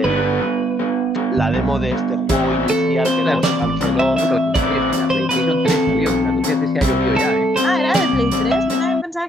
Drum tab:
HH |------|xxxxxx|xxxxxx|xxxxxx|
SD |------|---o--|---o--|---o--|
BD |------|o-----|o-----|o-----|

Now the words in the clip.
el, la demo de este juego inicial que luego se canceló. En la PlayStation 3 salió. O sea, tú fíjate si ha llovido ya, ¿eh? Ah, era de Play 3. Yo también pensaba